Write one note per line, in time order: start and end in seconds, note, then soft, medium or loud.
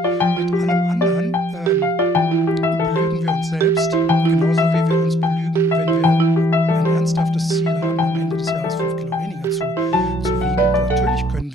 0.00 0.19 F3 medium
0.04 0.25 F4 soft
0.04 0.25 D5 soft
0.20 2.16 F3 medium
0.20 0.41 G5 medium
0.37 0.58 F4 soft
0.53 0.74 G4 medium
0.69 0.90 F5 medium
1.01 1.23 G4 medium
1.01 1.22 D5 medium
1.34 1.55 G5 medium
1.66 1.87 G4 medium
1.82 2.03 F5 medium
1.99 2.20 F4 soft
1.99 2.20 D5 medium
2.15 4.08 E3 medium
2.15 2.36 G5 medium
2.31 2.52 E4 medium
2.47 2.68 G4 medium
2.63 2.84 E5 medium
2.80 3.01 A4 medium
2.96 3.17 G4 medium
2.96 3.17 C5 medium
3.28 3.49 G5 medium
3.61 3.82 G4 medium
3.77 3.98 E5 medium
3.92 4.14 E4 medium
3.92 4.14 C5 soft
4.09 6.03 E3 medium
4.09 4.30 G5 medium
4.25 4.47 E4 medium
4.41 4.63 G4 medium
4.58 4.79 E5 medium
4.74 4.95 A4 soft
4.90 5.12 G4 medium
4.90 5.11 C5 soft
5.23 5.44 G5 soft
5.56 5.76 G4 medium
5.71 5.92 E5 medium
5.88 6.09 E4 medium
5.88 6.09 C5 soft
6.04 7.97 E3 medium
6.04 6.25 G5 medium
6.20 6.41 E4 medium
6.36 6.57 G4 soft
6.53 6.74 E5 medium
6.69 8.63 G3 soft
6.69 6.90 A4 soft
6.85 7.06 G4 soft
6.85 7.06 C5 soft
7.17 7.38 G5 soft
7.50 7.71 G4 medium
7.66 7.87 E5 soft
7.82 8.03 E4 soft
7.82 8.03 C5 soft
7.99 9.94 E3 medium
7.99 8.20 G5 medium
8.15 8.36 E4 soft
8.31 8.52 G4 soft
8.47 8.68 E5 medium
8.64 9.95 G3 soft
8.64 8.85 A4 soft
8.79 9.01 G4 soft
8.79 9.01 C5 soft
9.12 9.33 G5 soft
9.44 9.65 G4 medium
9.61 9.82 E5 soft
9.77 9.98 E4 soft
9.77 9.98 C5 soft
9.93 11.43 B1 soft
9.93 11.43 F#3 medium
9.93 10.14 F#4 soft
9.93 10.14 A5 medium
10.25 10.46 F#4 soft
10.25 10.46 A4 medium
10.41 10.63 F#5 medium
10.57 11.43 A3 soft
10.57 10.79 B4 soft
10.57 10.79 D5 medium
10.74 10.95 D5 soft
10.90 11.11 A4 soft
10.90 11.11 F#5 medium
11.07 11.28 A5 soft